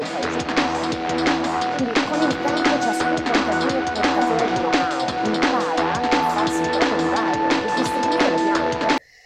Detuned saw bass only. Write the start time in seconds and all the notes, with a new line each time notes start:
0.23 E2
1.61 E1
2.13 E1
2.31 E1
3.00 E2
4.39 B1
5.08 E1
5.78 E2
7.16 E1
7.68 E1
7.86 E1
8.55 E2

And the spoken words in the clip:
il paese più vicino. Quindi con il tempo ciascun contadino è portatore di know-how, impara anche a farsi il proprio vivaio e distribuire le piante.